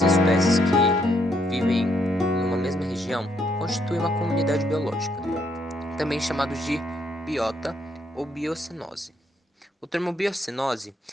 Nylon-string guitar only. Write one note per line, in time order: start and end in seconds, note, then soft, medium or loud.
0.00 0.35 F#4 medium
0.45 0.69 A#3 medium
0.73 0.98 G#4 medium
1.03 1.27 A#3 medium
1.32 1.57 F#4 medium
1.61 2.11 A#3 medium
2.20 2.71 F#4 medium
3.09 3.35 B3 medium
3.39 3.65 G#4 medium
3.69 3.95 B3 medium
4.00 4.26 G#4 medium
4.30 4.84 C#4 medium
4.92 5.20 G#4 soft
5.24 5.36 E4 soft
5.28 8.62 G#4 soft
5.28 8.66 B4 soft
5.36 8.70 E5 soft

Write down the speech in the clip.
espécies que vivem em uma mesma região constitui uma comunidade biológica, também chamado de biota ou biocenose. O termo biocenose,